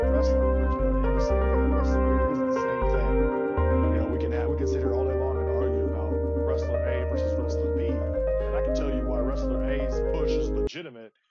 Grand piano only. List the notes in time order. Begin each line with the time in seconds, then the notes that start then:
0.02 C4
0.15 D4
0.28 C4
0.40 G4
0.53 C4
0.65 C4
0.79 C4
0.91 C5
1.04 A#4
1.17 C5
1.29 G4
1.41 A#4
1.53 C4
1.66 D4
1.79 C4
1.92 G4
2.04 C4
2.18 C4
2.30 C4
2.43 C5
2.56 A#4
2.68 C5
2.81 G4
2.94 A#4
3.07 C4
3.20 D4
3.32 G4
3.45 D4
3.57 A#4
3.71 C4
3.83 D#4
3.95 D#4
4.08 D4
4.21 D#4
4.34 D4
4.46 A#4
4.59 D4
4.71 D4
4.84 D4
4.97 D#5
5.10 D5
5.22 D#5
5.35 A#4
5.47 D5
5.60 D4
5.72 D#4
5.85 D4
5.97 A#4
6.10 D4
6.23 D4
6.36 D4
6.49 D#5
6.62 D5
6.74 D#5
6.87 A#4
6.99 D5
7.13 D4
7.25 D#4
7.38 D4
7.50 A#4
7.63 D4
7.75 D4
7.89 D4
8.01 D#5
8.14 C5
8.27 D#5
8.40 G#4
8.53 C5
8.66 C4
8.78 D#4
8.91 C4
9.04 G#4
9.16 C4
9.29 C4
9.42 C4
9.54 D#5
9.67 C5
9.80 D#5
9.92 G#4
10.05 C5
10.18 C4
10.30 D#4
10.43 C4
10.56 G#4